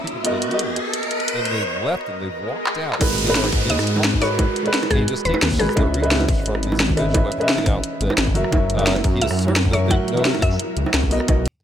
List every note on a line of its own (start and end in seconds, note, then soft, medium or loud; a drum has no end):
0.00 riser medium
0.07 2.98 B3 medium
0.07 2.98 A#4 medium
0.07 2.98 D#5 medium
0.07 closed hi-hat medium
0.24 0.48 B3 medium
0.24 0.49 F#4 medium
0.24 0.49 A#4 medium
0.24 0.50 D#5 medium
0.24 closed hi-hat medium
0.42 closed hi-hat medium
0.49 1.60 B3 medium
0.49 1.61 F#4 medium
0.49 1.61 A#4 medium
0.49 closed hi-hat soft
0.54 1.62 D#5 medium
0.59 closed hi-hat medium
0.76 closed hi-hat medium
0.94 closed hi-hat loud
1.03 closed hi-hat soft
1.11 closed hi-hat medium
1.20 closed hi-hat soft
1.28 closed hi-hat loud
1.45 closed hi-hat medium
2.32 swell medium
2.66 clap loud
2.93 clap medium
2.99 3.51 G#1 loud
2.99 3.23 G#3 medium
2.99 3.25 F#4 medium
2.99 5.74 F#4 medium
2.99 3.25 A#4 medium
2.99 3.26 B4 medium
2.99 kick loud
2.99 closed hi-hat medium
2.99 crash loud
2.99 downlifter medium
2.99 high bongo medium
3.18 closed hi-hat medium
3.25 4.19 G#3 medium
3.25 4.20 F#4 medium
3.25 4.20 A#4 medium
3.25 closed hi-hat soft
3.30 4.21 B4 medium
3.35 snare loud
3.35 closed hi-hat loud
3.44 closed hi-hat soft
3.44 high bongo medium
3.52 3.68 G#2 loud
3.52 kick loud
3.52 open hi-hat medium
3.70 3.78 D#2 loud
3.70 3.91 D#5 medium
3.70 closed hi-hat medium
3.79 4.47 G#2 medium
3.79 cross-stick medium
3.87 closed hi-hat medium
3.96 high bongo medium
4.04 snare loud
4.04 closed hi-hat loud
4.14 kick medium
4.20 4.36 G#3 medium
4.20 4.37 F#4 medium
4.20 4.37 A#4 medium
4.20 4.37 B4 loud
4.20 4.56 C#5 loud
4.20 cross-stick soft
4.20 open hi-hat medium
4.37 4.61 G#3 medium
4.37 4.63 F#4 medium
4.37 4.63 A#4 medium
4.37 4.64 B4 loud
4.37 kick loud
4.37 closed hi-hat medium
4.37 high bongo medium
4.56 closed hi-hat medium
4.63 5.57 G#3 medium
4.63 5.57 F#4 medium
4.63 5.58 A#4 medium
4.63 closed hi-hat soft
4.67 5.59 B4 medium
4.74 snare loud
4.74 closed hi-hat loud
4.83 cross-stick soft
4.83 closed hi-hat soft
4.83 high bongo medium
4.91 5.06 G#2 loud
4.91 5.12 G#4 medium
4.91 kick loud
4.91 cross-stick soft
4.91 open hi-hat medium
5.08 closed hi-hat medium
5.25 5.33 D#1 medium
5.25 5.31 B4 medium
5.25 closed hi-hat medium
5.34 5.40 B4 medium
5.34 high bongo loud
5.42 5.61 D#2 loud
5.42 snare loud
5.42 closed hi-hat loud
5.52 kick medium
5.58 5.68 G#1 loud
5.58 5.74 G#3 medium
5.58 5.75 F#4 medium
5.58 5.80 G#4 medium
5.58 5.75 A#4 medium
5.58 5.75 B4 loud
5.58 open hi-hat medium
5.69 cross-stick medium
5.75 6.27 C#2 loud
5.75 8.33 E3 medium
5.75 5.99 C#4 medium
5.75 6.01 B4 medium
5.75 6.01 D#5 medium
5.75 6.02 E5 loud
5.75 kick loud
5.75 closed hi-hat medium
5.75 high bongo medium
5.94 closed hi-hat medium
6.01 6.94 C#4 medium
6.01 6.95 B4 medium
6.01 6.96 D#5 medium
6.01 closed hi-hat soft
6.06 6.97 E5 medium
6.11 snare loud
6.11 closed hi-hat medium
6.20 closed hi-hat soft
6.20 high bongo medium
6.28 6.44 G#1 medium
6.28 kick loud
6.28 open hi-hat medium
6.46 6.54 G#1 loud
6.46 closed hi-hat medium
6.55 7.22 G#1 medium
6.55 cross-stick medium
6.63 closed hi-hat medium
6.72 high bongo medium
6.80 snare loud
6.80 closed hi-hat medium
6.89 kick medium
6.96 7.12 C#4 medium
6.96 7.12 B4 medium
6.96 7.13 D#5 medium
6.96 7.13 E5 loud
6.96 cross-stick soft
6.96 open hi-hat medium
7.13 7.37 C#4 medium
7.13 7.39 B4 medium
7.13 7.39 D#5 medium
7.13 7.39 E5 loud
7.13 kick loud
7.13 closed hi-hat medium
7.13 high bongo loud
7.32 closed hi-hat medium
7.39 8.33 C#4 medium
7.39 8.33 B4 medium
7.39 8.34 D#5 medium
7.39 closed hi-hat soft
7.43 8.35 E5 medium
7.49 snare loud
7.49 closed hi-hat medium
7.58 cross-stick soft
7.58 closed hi-hat soft
7.58 high bongo medium
7.66 7.82 G#1 medium
7.66 kick loud
7.66 cross-stick soft
7.66 open hi-hat medium
7.84 closed hi-hat medium
8.01 8.09 G#1 loud
8.01 closed hi-hat medium
8.10 high bongo loud
8.18 8.37 G#1 loud
8.18 snare loud
8.18 closed hi-hat medium
8.27 kick medium
8.34 8.44 F#1 loud
8.34 8.50 F#3 medium
8.34 11.08 F#3 medium
8.34 11.08 E4 medium
8.34 8.50 F#4 medium
8.34 11.08 A#4 medium
8.34 8.51 A#4 medium
8.34 8.51 E5 medium
8.34 open hi-hat medium
8.44 cross-stick medium
8.51 9.03 F#1 loud
8.51 8.75 F#3 medium
8.51 8.77 F#4 medium
8.51 8.77 A#4 medium
8.51 8.77 E5 medium
8.51 kick loud
8.51 closed hi-hat medium
8.51 high bongo medium
8.70 closed hi-hat medium
8.77 9.70 F#3 medium
8.77 9.71 F#4 medium
8.77 9.72 A#4 medium
8.77 closed hi-hat soft
8.81 9.73 E5 medium
8.87 snare loud
8.87 closed hi-hat medium
8.96 closed hi-hat soft
8.96 high bongo medium
9.04 9.20 F#2 loud
9.04 kick loud
9.04 open hi-hat medium
9.21 9.30 C#2 loud
9.21 9.43 E5 medium
9.21 closed hi-hat medium
9.31 9.98 F#2 medium
9.31 cross-stick medium
9.39 closed hi-hat medium
9.48 high bongo medium
9.56 snare loud
9.56 closed hi-hat medium
9.65 kick medium
9.72 9.88 F#3 medium
9.72 9.88 F#4 medium
9.72 9.89 A#4 medium
9.72 10.08 C#5 loud
9.72 9.89 E5 medium
9.72 cross-stick soft
9.72 open hi-hat medium
9.89 10.13 F#3 medium
9.89 10.15 F#4 medium
9.89 10.15 A#4 medium
9.89 10.15 E5 loud
9.89 10.12 F#5 medium
9.89 kick loud
9.89 closed hi-hat medium
9.89 high bongo medium
10.08 closed hi-hat medium
10.15 11.08 F#3 medium
10.15 11.09 F#4 medium
10.15 11.10 A#4 medium
10.15 closed hi-hat soft
10.19 11.11 E5 medium
10.25 snare loud
10.25 closed hi-hat medium
10.34 cross-stick soft
10.34 closed hi-hat soft
10.34 high bongo medium
10.42 10.58 F#2 loud
10.42 10.91 E5 medium
10.42 kick loud
10.42 cross-stick soft
10.42 open hi-hat medium
10.59 closed hi-hat medium
10.77 10.85 C#2 medium
10.77 closed hi-hat medium
10.86 high bongo medium
10.94 11.13 C#2 loud
10.94 snare loud
10.94 closed hi-hat medium
11.03 kick medium
11.10 11.19 B1 loud
11.10 11.26 B3 medium
11.10 11.48 D#4 medium
11.10 11.26 F#4 medium
11.10 11.27 A#4 medium
11.10 11.27 D#5 loud
11.10 open hi-hat medium
11.20 cross-stick soft
11.27 11.48 B1 loud
11.27 11.48 B3 medium
11.27 11.48 F#4 medium
11.27 11.48 A#4 medium
11.27 11.48 D#5 loud
11.27 kick loud
11.27 closed hi-hat loud
11.27 high bongo medium